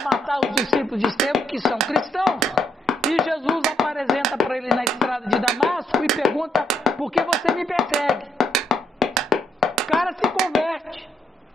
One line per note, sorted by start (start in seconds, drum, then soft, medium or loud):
0.12 clap medium
0.57 clap medium
1.20 clap medium
1.81 clap medium
1.96 clap soft
2.42 clap medium
2.58 clap medium
3.04 clap medium
3.19 clap soft
3.64 clap medium
3.80 clap medium
4.25 clap medium
4.87 clap medium
5.48 clap medium
6.09 clap loud
6.70 clap medium
7.33 clap medium
7.49 clap medium
7.94 clap medium
8.55 clap medium
8.71 clap soft
9.17 clap medium
9.78 clap medium
9.93 clap medium
10.39 clap medium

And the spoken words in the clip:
matar os discípulos de Estevão, que são cristãos. E Jesus apresenta para ele na estrada de Damasco e pergunta: Por que você me persegue? O cara se converte.